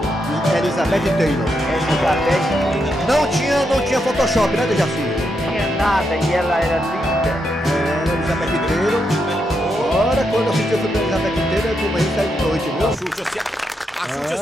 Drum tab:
CC |--------------|--------------|x-------------|--------------|
HH |x-x-x-x-x-x-x-|--------------|--x-x-x-x-x-x-|x-x-x-x-x-x-x-|
SD |----o-------o-|oo-oo---oo----|--o-o-o---o---|--o-o-------o-|
T2 |--------------|-----oo-------|--------------|--------------|
FT |--------------|----------oooo|--------------|--------------|
BD |o-------o-o-o-|o-o----oo-----|o-------o---o-|o-------o-o-o-|

CC |--------------|--------------|--------------|--------------|
HH |x-x-x-x-x-x-x-|x-x-x-x-x-x-x-|x-x-x-x-x-x-x-|x-x-x-x-x-x-x-|
SD |--o-o---o-----|----o-----o---|--o-o---o-o---|----o---------|
T2 |--------------|--------------|--------------|--------------|
FT |--------------|--------------|--------------|--------------|
BD |o-------o---o-|o-------o-o-o-|o-------o---o-|o-------o-o-o-|

CC |--------------|
HH |x-x-x-x-x-x-x-|
SD |----o-o-------|
T2 |--------------|
FT |--------------|
BD |o-------o---o-|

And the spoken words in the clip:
Elizabeth Taylor. Elizabeth Taylor. Não tinha, não tinha Photoshop, né, Dejaci? Não tinha nada e ela era linda. É, Elizabeth Ah, Taylor. Tinha Ora, quando assisti o filme da Elizabeth Taylor, eu ia pro banheiro sair de noite, viu? a Xuxa, a Xuxa Ah.